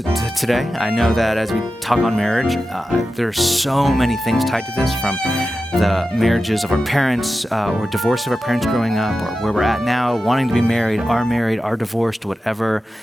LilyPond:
<<
  \new Staff \with { instrumentName = "Violin" } { \time 4/4 \key bes \major \tempo 4 = 127 g''4 r8 f''8 ees''8 c''8 bes'4 | f''2 r2 | a''4. g''2~ g''8 | f''8. ees''8. f''8 fis''4 r4 |
\key g \minor a''2 aes''2 | fis''2 g''4 a''4 | }
  \new Staff \with { instrumentName = "Bandoneon" } { \time 4/4 \key bes \major r1 | r1 | r1 | r1 |
\key g \minor r8 bes'8 d''16 c''16 d''8 e''8 fis''4 e''8 | d''8. bes'16 a'4 r2 | }
  \new Staff \with { instrumentName = "Bandoneon" } { \time 4/4 \key bes \major <ees' f' g'>8 r8 <ees' f' g'>8 r8 <ees' f' g'>8 r8 <ees' f' g'>8 r8 | <c' d' bes'>8 r8 <c' d' bes'>8 r8 <c' d' bes'>8 r8 <c' d' bes'>8 r8 | <c' e' g'>8 r8 <c' e' g'>8 r8 <c' e' g'>8 r8 <c' e' g'>8 r8 | <bes d' f'>8 r8 <bes d' f'>8 r8 <c' d' fis'>8 r8 <c' d' fis'>8 r8 |
\key g \minor <bes g' a'>8 r4. <cis' e' a'>8 r8 <cis' e' a'>8 r8 | <d' fis' a'>8 r4. <bes g' a'>8 r8 <bes g' a'>8 r8 | }
  \new Staff \with { instrumentName = "Nylon-string guitar" } { \time 4/4 \key bes \major <ees g ees' f'>8 r8 <ees g ees' f'>8 r8 <ees g ees' f'>8 r8 <ees g ees' f'>8 r8 | <d bes c' f'>8 r8 <d bes c' f'>8 r8 <d bes c' f'>8 r8 <d bes c' f'>8 r8 | <c e g c' e'>8 r8 <c e g c' e'>8 r8 <c e g c' e'>8 r8 <c e g c' e'>8 r8 | <f bes d' f'>8 r8 <f bes d' f'>8 r8 <d a c' fis'>8 r8 <d a c' fis'>8 r8 |
\key g \minor <d g bes d' a'>8 r4. <e a cis' e'>8 r8 <e a cis' e'>8 r8 | <d a d' fis'>8 r4. <d g bes d' a'>8 r8 <d g bes d' a'>8 r8 | }
  \new Staff \with { instrumentName = "Double bass" } { \clef bass \time 4/4 \key bes \major ees,8 r8 bes,,8 r8 ees,8 r8 bes,,8 r8 | bes,,8 r8 f,,8 r8 bes,,8 r8 f,,8 bes,,8 | c,8 r8 g,,8 r8 c,8 r8 g,,8 ees,8 | f,8 r8 f,8 r8 d,8 r8 a,,8 r8 |
\key g \minor g,,8 r4. a,,8 r8 e,,8 c,8 | d,8 r4. g,,8 r8 d,8 cis,8 | }
>>